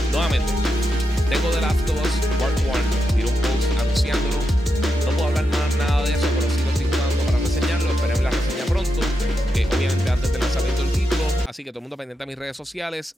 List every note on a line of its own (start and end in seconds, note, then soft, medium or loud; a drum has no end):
0.00 0.29 A#1 medium
0.00 8.46 G#3 medium
0.00 2.88 D#4 medium
0.00 0.65 F4 loud
0.00 0.48 G4 medium
0.00 0.13 G#4 loud
0.00 0.30 A#4 medium
0.00 2.88 A#4 medium
0.00 2.88 G5 medium
0.04 snare soft
0.04 closed hi-hat soft
0.12 0.29 G#4 loud
0.12 closed hi-hat medium
0.12 shaker medium
0.22 snare medium
0.22 closed hi-hat soft
0.22 shaker soft
0.30 0.55 F1 loud
0.30 0.46 A#4 medium
0.30 kick loud
0.30 closed hi-hat loud
0.30 closed hi-hat medium
0.38 snare soft
0.47 0.64 G4 medium
0.47 closed hi-hat medium
0.47 shaker medium
0.57 1.68 A#1 medium
0.57 closed hi-hat soft
0.57 shaker soft
0.65 0.81 F4 loud
0.65 snare loud
0.65 closed hi-hat medium
0.65 open hi-hat medium
0.74 snare soft
0.82 snare medium
0.82 closed hi-hat medium
0.82 shaker medium
0.92 snare medium
1.00 closed hi-hat medium
1.00 closed hi-hat loud
1.09 snare soft
1.17 1.34 G#4 loud
1.17 kick loud
1.17 closed hi-hat medium
1.17 shaker medium
1.27 snare soft
1.27 closed hi-hat soft
1.34 1.51 A#4 medium
1.34 snare loud
1.34 closed hi-hat loud
1.52 1.68 G4 medium
1.52 snare medium
1.52 closed hi-hat medium
1.52 shaker medium
1.62 snare soft
1.62 closed hi-hat soft
1.62 shaker soft
1.70 1.95 F1 loud
1.70 1.86 F4 loud
1.70 kick loud
1.70 closed hi-hat loud
1.70 closed hi-hat medium
1.79 closed hi-hat soft
1.87 kick medium
1.87 closed hi-hat medium
1.87 shaker medium
1.96 2.56 A#1 medium
1.96 closed hi-hat soft
1.96 shaker soft
2.05 snare loud
2.05 closed hi-hat medium
2.14 snare soft
2.22 2.39 G#4 loud
2.22 closed hi-hat medium
2.22 shaker medium
2.31 snare soft
2.31 snare medium
2.31 closed hi-hat soft
2.40 2.55 A#4 medium
2.40 snare loud
2.40 closed hi-hat loud
2.40 open hi-hat medium
2.49 closed hi-hat soft
2.57 2.73 F1 medium
2.57 kick loud
2.57 snare loud
2.57 closed hi-hat medium
2.57 open hi-hat medium
2.57 shaker medium
2.74 3.08 A#1 loud
2.74 snare loud
2.74 closed hi-hat loud
2.74 closed hi-hat medium
2.84 snare soft
2.84 closed hi-hat soft
2.91 8.46 D4 medium
2.91 5.68 A#4 medium
2.91 3.08 D5 medium
2.91 snare loud
2.91 closed hi-hat medium
2.91 open hi-hat medium
2.91 shaker medium
3.01 snare soft
3.01 closed hi-hat soft
3.01 shaker soft
3.09 4.15 A#1 loud
3.09 3.25 F4 loud
3.09 kick loud
3.09 closed hi-hat loud
3.09 closed hi-hat medium
3.19 snare soft
3.27 closed hi-hat medium
3.27 shaker medium
3.36 closed hi-hat soft
3.36 shaker soft
3.44 snare loud
3.44 closed hi-hat medium
3.44 open hi-hat medium
3.53 snare soft
3.62 3.78 A#4 loud
3.62 snare medium
3.62 closed hi-hat medium
3.62 shaker medium
3.71 snare medium
3.79 3.95 D5 medium
3.79 closed hi-hat loud
3.79 closed hi-hat medium
3.88 snare medium
3.96 4.12 G#4 medium
3.96 kick loud
3.96 closed hi-hat medium
3.96 shaker medium
4.06 snare soft
4.06 closed hi-hat soft
4.14 4.47 F1 medium
4.14 4.30 F4 loud
4.14 snare loud
4.14 closed hi-hat loud
4.14 closed hi-hat medium
4.31 snare medium
4.31 closed hi-hat medium
4.31 shaker medium
4.41 snare soft
4.41 closed hi-hat soft
4.41 shaker soft
4.49 4.74 A#1 loud
4.49 kick loud
4.49 closed hi-hat medium
4.57 closed hi-hat soft
4.66 4.83 A#4 loud
4.66 kick medium
4.66 closed hi-hat medium
4.66 shaker medium
4.75 5.87 D2 medium
4.75 closed hi-hat soft
4.75 shaker soft
4.83 5.00 D5 medium
4.83 snare loud
4.83 closed hi-hat medium
4.93 snare soft
5.01 5.17 G#4 medium
5.01 closed hi-hat medium
5.01 shaker medium
5.10 snare soft
5.10 snare medium
5.10 closed hi-hat soft
5.18 5.34 F4 loud
5.18 closed hi-hat medium
5.18 closed hi-hat loud
5.27 closed hi-hat soft
5.35 kick loud
5.35 closed hi-hat medium
5.35 shaker medium
5.53 snare loud
5.53 closed hi-hat loud
5.63 snare soft
5.63 closed hi-hat soft
5.71 5.88 A#4 loud
5.71 8.47 C5 medium
5.71 closed hi-hat medium
5.71 shaker medium
5.80 snare medium
5.80 closed hi-hat soft
5.80 shaker soft
5.87 closed hi-hat medium
5.88 6.13 A#1 loud
5.88 6.04 D5 medium
5.88 kick loud
5.88 closed hi-hat medium
5.97 snare soft
6.06 6.22 G#4 medium
6.06 closed hi-hat medium
6.06 shaker medium
6.15 7.27 D2 medium
6.15 closed hi-hat soft
6.15 shaker soft
6.23 6.39 F4 loud
6.23 snare loud
6.23 closed hi-hat medium
6.23 open hi-hat medium
6.32 snare soft
6.40 snare medium
6.40 closed hi-hat medium
6.40 shaker medium
6.50 snare soft
6.50 snare medium
6.58 closed hi-hat medium
6.67 snare soft
6.76 6.92 A#4 loud
6.76 kick loud
6.76 closed hi-hat medium
6.76 shaker medium
6.84 snare soft
6.84 closed hi-hat soft
6.93 7.09 D5 medium
6.93 snare loud
6.93 closed hi-hat medium
7.10 7.26 G#4 medium
7.10 snare medium
7.10 closed hi-hat medium
7.10 shaker medium
7.19 snare soft
7.19 closed hi-hat soft
7.19 shaker soft
7.28 7.53 A#1 loud
7.28 7.44 F4 loud
7.28 kick loud
7.28 closed hi-hat medium
7.37 closed hi-hat soft
7.45 kick medium
7.45 closed hi-hat medium
7.45 shaker medium
7.54 8.14 D2 medium
7.54 closed hi-hat soft
7.54 shaker soft
7.62 snare loud
7.62 closed hi-hat medium
7.72 snare soft
7.80 7.97 A#4 loud
7.80 closed hi-hat medium
7.80 shaker medium
7.89 snare soft
7.89 snare medium
7.89 closed hi-hat soft
7.98 8.13 D5 medium
7.98 closed hi-hat medium
8.07 closed hi-hat soft
8.15 8.49 G#1 medium
8.15 8.31 F4 medium
8.15 kick loud
8.15 closed hi-hat medium
8.15 shaker medium
8.32 snare loud
8.32 closed hi-hat medium
8.42 closed hi-hat soft
8.49 11.46 F#3 medium
8.49 8.60 F4 loud
8.49 11.46 A#4 medium
8.49 11.46 F5 medium
8.49 snare medium
8.49 closed hi-hat medium
8.49 open hi-hat medium
8.49 shaker medium
8.54 snare medium
8.54 open hi-hat medium
8.58 snare loud
8.58 closed hi-hat soft
8.58 open hi-hat medium
8.58 shaker soft
8.67 9.74 F#1 loud
8.67 8.83 F4 loud
8.67 kick loud
8.67 closed hi-hat medium
8.76 snare soft
8.85 closed hi-hat medium
8.85 shaker medium
8.94 closed hi-hat soft
8.94 shaker soft
9.01 snare loud
9.01 closed hi-hat medium
9.01 open hi-hat medium
9.11 snare soft
9.20 9.36 A#4 loud
9.20 snare medium
9.20 closed hi-hat medium
9.20 shaker medium
9.29 snare medium
9.37 9.53 C#5 medium
9.37 closed hi-hat medium
9.46 snare soft
9.55 9.70 F#4 medium
9.55 kick loud
9.55 closed hi-hat medium
9.55 shaker medium
9.64 snare soft
9.64 closed hi-hat soft
9.72 10.06 F#2 medium
9.72 9.88 F4 loud
9.72 snare loud
9.72 closed hi-hat medium
9.89 snare medium
9.89 closed hi-hat medium
9.89 shaker medium
9.99 snare medium
9.99 closed hi-hat soft
9.99 shaker soft
10.06 10.32 F#1 loud
10.06 kick loud
10.06 closed hi-hat medium
10.16 closed hi-hat soft
10.24 10.41 A#4 loud
10.24 kick medium
10.24 closed hi-hat medium
10.24 shaker medium
10.34 11.45 A#1 medium
10.34 closed hi-hat soft
10.34 shaker soft
10.42 10.58 C#5 medium
10.42 snare loud
10.42 closed hi-hat medium
10.51 snare soft
10.59 10.75 F#4 medium
10.59 closed hi-hat medium
10.59 shaker medium
10.68 snare soft
10.68 snare medium
10.68 closed hi-hat soft
10.76 10.93 F4 loud
10.76 closed hi-hat medium
10.86 closed hi-hat soft
10.94 kick loud
10.94 closed hi-hat medium
10.94 shaker medium
11.12 snare loud
11.12 closed hi-hat loud
11.12 closed hi-hat medium
11.20 snare soft
11.20 closed hi-hat soft
11.29 11.46 A#4 loud
11.29 closed hi-hat medium
11.29 shaker medium
11.38 snare medium
11.38 closed hi-hat soft
11.38 shaker soft